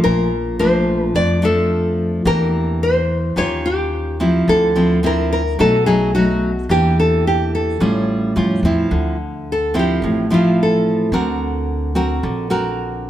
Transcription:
0.00 1.11 A#1 medium
0.00 0.27 F3 medium
0.00 0.27 A3 medium
0.00 0.27 D4 medium
0.00 0.55 A#4 medium
0.04 1.12 A#2 medium
0.59 1.38 F3 medium
0.59 1.38 A3 medium
0.59 1.39 D4 medium
0.59 1.04 C5 medium
1.04 1.15 A#4 medium
1.15 2.22 F2 medium
1.15 2.23 F2 medium
1.15 1.44 D5 medium
1.42 2.21 F3 medium
1.42 2.22 A3 medium
1.42 2.22 D4 medium
1.42 2.29 A4 medium
2.25 3.33 E2 loud
2.25 3.34 E3 medium
2.25 3.00 A#3 medium
2.25 3.00 D4 medium
2.25 3.01 G4 medium
2.25 2.83 A#4 medium
2.83 3.38 C5 medium
3.36 4.44 D#2 medium
3.36 4.45 D#3 medium
3.36 4.15 C#4 medium
3.36 4.16 F4 medium
3.36 4.16 G4 medium
3.36 3.66 C#5 medium
3.66 4.28 G4 medium
4.20 4.74 F3 medium
4.20 4.75 C4 medium
4.20 4.75 E4 medium
4.28 4.51 F4 medium
4.48 5.55 D2 loud
4.48 5.56 D3 medium
4.48 5.06 A4 medium
4.76 4.99 F3 medium
4.76 4.99 C4 medium
4.76 4.99 E4 medium
5.03 5.40 F3 medium
5.03 5.41 C4 medium
5.03 5.41 E4 medium
5.03 5.31 A#4 medium
5.33 5.58 A#4 medium
5.59 6.66 B1 medium
5.59 6.67 B2 medium
5.59 5.75 F#3 medium
5.59 5.75 A3 medium
5.59 5.75 D#4 medium
5.59 5.86 A4 medium
5.86 6.10 F#3 medium
5.86 6.10 A3 medium
5.86 6.10 D#4 medium
5.86 6.12 G#4 medium
6.15 6.50 F#3 medium
6.15 6.51 A3 medium
6.15 6.50 D#4 medium
6.15 6.66 F#4 medium
6.69 7.76 E2 loud
6.69 7.78 E3 medium
6.69 7.76 A#3 medium
6.69 7.76 D4 medium
6.69 6.99 G4 medium
6.69 7.77 G4 medium
7.00 7.27 A4 medium
7.27 7.54 G4 medium
7.55 8.33 A4 medium
7.80 8.32 A1 medium
7.80 8.89 A2 medium
7.80 8.31 G3 medium
7.80 8.32 C#4 medium
7.80 8.32 F4 medium
8.36 8.61 F2 medium
8.36 8.59 G3 soft
8.36 8.59 C#4 medium
8.36 8.60 F4 medium
8.63 8.88 E2 medium
8.63 9.15 F3 medium
8.63 9.15 C4 medium
8.63 9.16 E4 medium
8.91 9.98 D2 medium
8.91 9.99 D3 medium
9.52 9.76 A4 medium
9.74 10.25 F3 medium
9.74 10.25 C4 medium
9.74 10.26 E4 medium
9.79 10.28 G4 medium
10.02 11.09 A1 medium
10.02 11.11 A2 medium
10.30 11.09 F3 medium
10.30 11.09 C4 medium
10.30 11.09 E4 medium
10.30 10.59 F4 medium
10.63 11.12 A4 medium
11.12 12.19 D2 medium
11.12 12.21 D3 medium
11.12 11.92 C4 medium
11.12 11.92 F#4 medium
11.12 11.92 A#4 medium
11.95 12.46 C4 medium
11.95 12.47 F#4 medium
11.95 12.47 A#4 medium
12.23 13.09 A#1 medium
12.23 13.09 D3 medium
12.50 13.09 C4 medium
12.50 13.09 F#4 medium
12.50 13.09 A#4 medium

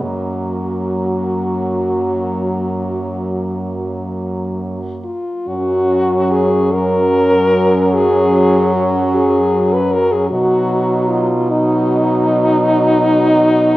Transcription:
0.02 5.14 F#2 medium
0.02 5.13 F#3 medium
0.02 5.13 A#3 soft
0.02 4.09 F#4 medium
5.04 5.49 F4 medium
5.48 10.28 F#2 medium
5.48 6.69 F#3 medium
5.48 6.69 C#4 medium
5.48 6.33 F#4 loud
6.31 6.75 G#4 medium
6.74 10.28 F#3 medium
6.74 10.28 C#4 medium
6.74 7.96 A#4 loud
7.94 8.74 G#4 medium
8.75 9.17 F#4 medium
9.15 9.75 G#4 loud
9.73 9.94 B4 medium
9.93 10.13 A#4 loud
10.12 10.29 G#4 medium
10.29 13.77 B2 medium
10.29 11.33 F#3 medium
10.29 11.49 D#4 medium
10.29 11.11 F#4 medium
11.10 11.52 F4 medium
11.50 13.77 F#3 medium
11.50 13.77 D#4 loud
11.50 13.77 D#4 medium

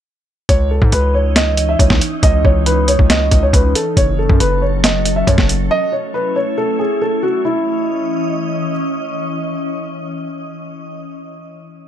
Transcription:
0.49 0.80 C#2 loud
0.49 3.93 E3 medium
0.49 7.41 C#4 medium
0.49 3.93 D#4 medium
0.49 0.70 C#5 loud
0.49 kick loud
0.49 closed hi-hat medium
0.71 0.91 A4 medium
0.82 0.92 G#2 loud
0.82 kick loud
0.92 1.76 C#2 loud
0.92 1.13 B4 medium
0.92 closed hi-hat medium
1.14 1.35 C#5 medium
1.36 1.67 D#5 medium
1.36 snare loud
1.36 closed hi-hat medium
1.57 closed hi-hat medium
1.69 1.79 E5 medium
1.79 2.00 C#2 loud
1.79 2.00 C#5 medium
1.79 kick loud
1.79 closed hi-hat medium
1.90 kick loud
1.90 snare loud
2.01 closed hi-hat medium
2.23 2.44 C#2 loud
2.23 2.44 D#5 medium
2.23 kick loud
2.23 closed hi-hat medium
2.45 2.97 C#2 loud
2.45 2.65 C#5 medium
2.45 kick loud
2.66 2.87 B4 medium
2.66 closed hi-hat medium
2.88 3.09 C#5 medium
2.88 closed hi-hat medium
2.99 3.30 C#2 loud
2.99 kick medium
3.10 3.41 D#5 medium
3.10 snare loud
3.10 closed hi-hat medium
3.31 3.52 C#2 loud
3.31 kick loud
3.31 closed hi-hat medium
3.43 3.53 C#5 medium
3.53 3.74 C#2 loud
3.53 3.74 B4 medium
3.53 kick loud
3.53 closed hi-hat medium
3.75 3.96 A4 medium
3.75 closed hi-hat medium
3.97 4.28 F#1 loud
3.97 5.69 F#3 medium
3.97 5.69 A4 medium
3.97 4.18 C#5 loud
3.97 kick loud
3.97 closed hi-hat medium
4.19 4.39 A4 medium
4.29 4.40 F#2 loud
4.29 kick loud
4.40 5.24 F#1 loud
4.40 4.61 B4 medium
4.40 closed hi-hat medium
4.62 4.83 C#5 medium
4.84 5.14 D#5 medium
4.84 snare loud
4.84 closed hi-hat medium
5.05 closed hi-hat medium
5.16 5.27 E5 medium
5.27 5.38 F#2 loud
5.27 5.48 C#5 medium
5.27 kick loud
5.27 closed hi-hat medium
5.38 5.69 F#1 loud
5.38 kick medium
5.38 snare loud
5.49 closed hi-hat medium
5.71 7.43 A3 medium
5.71 7.43 E4 medium
5.71 5.91 D#5 loud
5.92 6.13 C#5 medium
6.14 6.35 B4 medium
6.36 6.57 C#5 medium
6.58 6.78 A4 loud
6.79 7.00 G#4 medium
7.02 7.22 A4 medium
7.23 7.44 F#4 medium
7.45 10.99 E3 medium
7.45 10.99 C#4 medium
7.45 8.71 E4 medium
7.45 10.99 D#5 medium

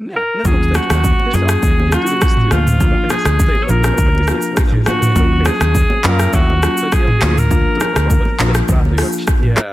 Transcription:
0.17 0.48 A#4 loud
0.45 0.77 D#2 loud
0.45 0.99 F#3 medium
0.45 0.99 A#3 medium
0.45 1.00 C#4 medium
0.45 1.00 F4 loud
0.45 0.77 G#4 loud
0.45 kick loud
0.45 low conga medium
0.45 shaker medium
0.74 1.36 F#4 loud
0.74 cross-stick medium
0.74 high conga medium
0.74 shaker medium
0.90 1.11 D#2 loud
0.90 cross-stick loud
0.90 high conga medium
0.90 shaker medium
1.04 kick loud
1.04 low conga medium
1.04 shaker medium
1.19 high conga medium
1.33 1.54 F#2 loud
1.33 1.52 F#3 medium
1.33 1.52 A#3 medium
1.33 1.52 C#4 medium
1.33 1.52 F4 medium
1.33 1.93 G#4 loud
1.33 low conga medium
1.33 shaker medium
1.49 cross-stick loud
1.49 shaker medium
1.63 1.95 D#2 loud
1.63 kick loud
1.63 shaker medium
1.80 high conga medium
1.92 2.10 F#3 medium
1.92 2.11 A#3 medium
1.92 2.11 C#4 medium
1.92 2.11 F4 medium
1.92 2.54 F#4 loud
1.92 cross-stick medium
1.92 shaker medium
2.07 shaker medium
2.21 kick loud
2.21 cross-stick medium
2.21 shaker medium
2.37 mid tom medium
2.51 2.93 D2 medium
2.51 2.69 F3 medium
2.51 2.69 A#3 medium
2.51 2.69 D4 medium
2.51 2.70 F4 medium
2.51 3.12 F4 medium
2.51 cross-stick medium
2.51 high conga medium
2.51 shaker medium
2.67 mid tom medium
2.67 shaker medium
2.80 3.35 F3 medium
2.80 3.35 A#3 medium
2.80 3.35 D4 medium
2.80 3.35 F4 loud
2.80 kick loud
2.80 low conga medium
2.80 shaker medium
3.10 3.65 G#4 loud
3.10 cross-stick medium
3.10 high conga medium
3.10 shaker medium
3.25 3.46 D2 loud
3.25 cross-stick loud
3.25 high conga medium
3.25 shaker medium
3.40 kick loud
3.40 low conga medium
3.40 shaker medium
3.55 high conga medium
3.63 3.72 C#5 medium
3.69 3.90 A#1 loud
3.69 3.87 F3 medium
3.69 3.87 A#3 medium
3.69 3.87 D4 medium
3.69 3.87 F4 medium
3.69 4.60 A#4 medium
3.69 low conga medium
3.69 shaker medium
3.84 cross-stick medium
3.84 shaker medium
3.98 4.30 D2 loud
3.98 kick loud
3.98 shaker medium
4.15 high conga medium
4.27 4.46 F3 medium
4.27 4.46 A#3 medium
4.27 4.46 D4 medium
4.27 4.46 F4 medium
4.27 cross-stick medium
4.27 shaker medium
4.42 shaker medium
4.57 kick loud
4.57 cross-stick loud
4.57 shaker medium
4.72 mid tom medium
4.86 5.04 F3 medium
4.86 5.05 A#3 medium
4.86 5.05 D4 medium
4.86 5.05 F4 medium
4.86 5.48 F#4 medium
4.86 cross-stick loud
4.86 high conga medium
4.86 shaker medium
5.02 mid tom loud
5.02 shaker medium
5.16 5.48 D#2 loud
5.16 5.70 F#3 loud
5.16 5.70 A#3 medium
5.16 5.70 C#4 medium
5.16 5.70 F4 loud
5.16 kick loud
5.16 low conga medium
5.16 shaker medium
5.45 6.07 G#4 loud
5.45 cross-stick medium
5.45 high conga medium
5.45 shaker medium
5.61 5.81 D#2 loud
5.61 cross-stick loud
5.61 high conga medium
5.61 shaker medium
5.75 kick medium
5.75 low conga medium
5.75 shaker medium
5.90 high conga medium
6.04 6.25 F#2 loud
6.04 6.22 F#3 medium
6.04 6.22 A#3 medium
6.04 6.22 C#4 medium
6.04 6.22 F4 medium
6.04 6.36 A#4 loud
6.04 clap medium
6.04 low conga medium
6.04 shaker medium
6.19 cross-stick medium
6.19 shaker medium
6.33 6.65 D#2 loud
6.33 6.95 F#4 loud
6.33 kick loud
6.33 shaker medium
6.50 high conga medium
6.63 6.81 F#3 medium
6.63 6.81 A#3 medium
6.63 6.81 C#4 medium
6.63 6.81 F4 medium
6.63 cross-stick medium
6.63 shaker medium
6.77 shaker medium
6.92 7.40 G#4 loud
6.92 kick loud
6.92 cross-stick loud
6.92 shaker medium
7.08 mid tom loud
7.21 7.63 D2 loud
7.21 7.40 F3 medium
7.21 7.40 A#3 medium
7.21 7.40 D4 medium
7.21 7.40 F4 medium
7.21 cross-stick loud
7.21 clap medium
7.21 high conga medium
7.21 shaker medium
7.37 8.55 A#4 loud
7.37 mid tom loud
7.37 shaker medium
7.51 8.05 F3 medium
7.51 8.05 A#3 medium
7.51 8.05 D4 medium
7.51 8.06 F4 loud
7.51 kick loud
7.51 low conga medium
7.51 shaker medium
7.80 cross-stick medium
7.80 high conga medium
7.80 shaker medium
7.96 8.17 D2 loud
7.96 cross-stick loud
7.96 high conga medium
7.96 shaker medium
8.10 kick loud
8.10 low conga medium
8.10 shaker medium
8.25 high conga medium
8.39 8.60 A#1 medium
8.39 8.57 F3 medium
8.39 8.58 A#3 medium
8.39 8.58 D4 medium
8.39 8.58 F4 medium
8.39 clap loud
8.39 low conga medium
8.39 shaker medium
8.55 cross-stick medium
8.55 shaker medium
8.69 9.00 D2 loud
8.69 kick loud
8.69 low conga medium
8.69 shaker medium
8.85 high conga medium
8.98 9.16 F3 medium
8.98 9.16 A#3 medium
8.98 9.16 D4 medium
8.98 9.17 F4 medium
8.98 cross-stick medium
8.98 open hi-hat medium
8.98 shaker medium
9.12 shaker medium
9.27 kick loud
9.27 cross-stick medium
9.27 shaker medium
9.43 mid tom loud
9.57 9.63 F3 medium
9.57 9.63 A#3 medium
9.57 9.63 D4 medium
9.57 9.63 F4 medium
9.57 9.63 A#4 loud
9.57 cross-stick loud
9.57 clap medium
9.57 high conga medium
9.57 shaker medium

